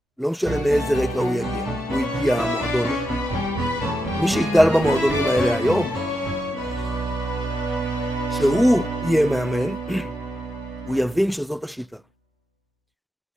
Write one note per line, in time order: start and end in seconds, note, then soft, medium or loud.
0.46 0.54 B1 medium
0.46 0.54 B2 medium
0.46 0.68 B2 medium
0.46 0.54 F#3 medium
0.46 0.54 D4 medium
0.46 0.69 F#4 medium
0.46 0.69 F#5 loud
0.70 0.78 B1 medium
0.70 0.78 B2 medium
0.70 0.92 B2 medium
0.70 0.97 A3 medium
0.70 0.79 D4 medium
0.70 0.94 A4 medium
0.70 0.94 A5 loud
0.94 1.02 B1 medium
0.94 1.02 B2 medium
0.94 1.16 B2 medium
0.94 1.18 G3 medium
0.94 1.29 B3 soft
0.94 1.02 D4 medium
0.94 1.29 D4 soft
0.94 1.29 F#4 medium
0.94 1.18 G4 medium
0.94 1.19 G5 medium
1.18 1.26 B1 medium
1.18 1.26 B2 medium
1.18 1.40 B2 medium
1.18 1.44 F#3 medium
1.18 1.27 D4 medium
1.18 1.27 F#4 medium
1.18 1.42 F#5 medium
1.42 1.51 B1 medium
1.42 1.50 B2 medium
1.42 1.64 B2 medium
1.42 1.68 G3 medium
1.42 1.77 B3 medium
1.42 1.50 D4 medium
1.42 1.77 D4 medium
1.42 1.77 F#4 medium
1.42 1.65 G4 medium
1.42 1.66 G5 medium
1.65 1.74 B1 medium
1.65 1.73 B2 medium
1.65 1.88 B2 medium
1.65 1.92 A3 medium
1.65 1.74 D4 medium
1.65 1.74 A4 medium
1.65 1.90 A5 loud
1.89 1.98 B1 medium
1.89 1.97 B2 medium
1.89 2.11 B2 medium
1.89 2.04 B3 loud
1.89 1.98 D4 medium
1.89 2.01 B4 loud
1.89 2.02 B5 loud
2.02 2.28 C#4 medium
2.02 2.26 C#5 medium
2.02 2.26 C#6 loud
2.13 2.21 B1 medium
2.13 2.21 B2 medium
2.13 2.35 B2 medium
2.13 2.22 D4 medium
2.26 2.37 D4 loud
2.26 2.38 D5 medium
2.26 2.38 D6 loud
2.37 2.45 B1 medium
2.37 2.45 B2 medium
2.37 2.59 B2 medium
2.37 2.72 B3 medium
2.37 2.45 D4 medium
2.37 2.72 D4 medium
2.37 2.61 E4 medium
2.37 2.72 G4 medium
2.37 2.61 E5 loud
2.37 2.62 E6 loud
2.61 2.69 B1 medium
2.61 2.69 B2 medium
2.61 2.83 B2 medium
2.61 2.69 D4 medium
2.61 2.85 D4 loud
2.61 2.85 D5 loud
2.61 2.85 D6 loud
2.84 2.92 B1 medium
2.84 2.92 B2 medium
2.84 3.06 B2 medium
2.84 3.19 B3 medium
2.84 3.08 C#4 loud
2.84 2.93 D4 medium
2.84 3.19 D4 medium
2.84 3.20 G4 medium
2.84 3.08 C#5 loud
2.84 2.93 C#6 loud
3.08 3.16 B1 medium
3.08 3.30 B2 medium
3.08 3.16 B2 medium
3.08 3.18 B3 loud
3.08 3.17 D4 medium
3.08 3.32 B4 medium
3.08 3.32 B5 loud
3.32 3.40 E1 medium
3.32 3.40 E2 medium
3.32 3.54 E2 medium
3.32 3.57 G3 loud
3.32 3.41 C#4 medium
3.32 3.57 G4 loud
3.32 3.57 G5 loud
3.56 3.65 E1 loud
3.56 3.65 E2 medium
3.56 3.79 E2 medium
3.56 3.66 B3 loud
3.56 3.65 C#4 medium
3.56 3.81 B4 loud
3.56 3.81 B5 loud
3.81 3.89 E1 medium
3.81 3.89 E2 medium
3.81 4.04 E2 medium
3.81 4.08 A3 medium
3.81 3.89 C#4 medium
3.81 4.17 C#4 medium
3.81 4.18 G4 medium
3.81 4.06 A4 medium
3.81 4.06 A5 loud
4.06 4.14 E1 medium
4.06 4.29 E2 medium
4.06 4.14 E2 medium
4.06 4.34 G3 loud
4.06 4.14 C#4 medium
4.06 4.31 G4 loud
4.06 4.31 G5 loud
4.30 4.39 F1 medium
4.30 4.39 F2 loud
4.30 4.54 F2 medium
4.30 4.72 G#3 loud
4.30 4.79 B3 medium
4.30 4.39 D4 medium
4.30 4.80 D4 medium
4.30 4.80 F4 medium
4.30 4.70 G#4 medium
4.30 4.69 G#5 loud
4.57 4.65 F1 medium
4.57 4.80 F2 medium
4.57 4.65 F2 medium
4.57 4.65 D4 medium
4.70 4.83 A#3 medium
4.70 4.83 A#4 loud
4.70 4.83 A#5 loud
4.83 4.91 F#1 loud
4.83 5.07 F#2 medium
4.83 4.91 F#2 medium
4.83 4.96 B3 loud
4.83 4.91 E4 medium
4.83 4.96 B4 loud
4.83 4.96 B5 loud
4.96 5.12 E4 medium
4.96 5.10 E5 loud
4.96 5.10 E6 loud
5.09 5.17 F#1 medium
5.09 5.35 F#2 medium
5.09 5.18 F#2 medium
5.09 5.37 D4 loud
5.09 5.18 E4 medium
5.09 5.37 D5 loud
5.09 5.37 D6 loud
5.37 5.45 F#1 medium
5.37 5.45 F#2 loud
5.37 5.63 F#2 medium
5.37 5.52 C#4 medium
5.37 5.79 C#4 medium
5.37 5.46 E4 medium
5.37 5.79 E4 medium
5.37 5.51 C#5 loud
5.37 5.51 C#6 loud
5.51 5.65 B3 medium
5.51 5.57 B4 medium
5.51 5.66 B5 loud
5.65 5.73 F#1 medium
5.65 5.74 F#2 medium
5.65 5.92 F#2 medium
5.65 5.94 A3 medium
5.65 5.74 E4 medium
5.65 5.94 A4 loud
5.65 5.95 A5 loud
5.94 6.03 F#1 medium
5.94 6.22 F#2 medium
5.94 6.03 F#2 medium
5.94 6.52 A#3 medium
5.94 6.55 C#4 medium
5.94 6.53 C#4 medium
5.94 6.03 E4 medium
5.94 6.53 E4 medium
5.94 6.56 C#5 medium
5.94 6.55 C#6 loud
6.25 6.33 F#1 medium
6.25 6.33 F#2 medium
6.25 6.53 F#2 medium
6.25 6.33 E4 medium
6.56 10.88 B1 medium
6.56 10.88 B2 medium
6.56 10.89 B2 medium
6.56 10.88 B3 medium
6.56 10.88 D4 medium
6.56 10.89 B4 medium
6.56 10.88 B5 loud
6.64 10.96 B3 medium
6.71 11.03 D4 medium
6.78 11.10 F#4 medium
6.85 11.17 D5 medium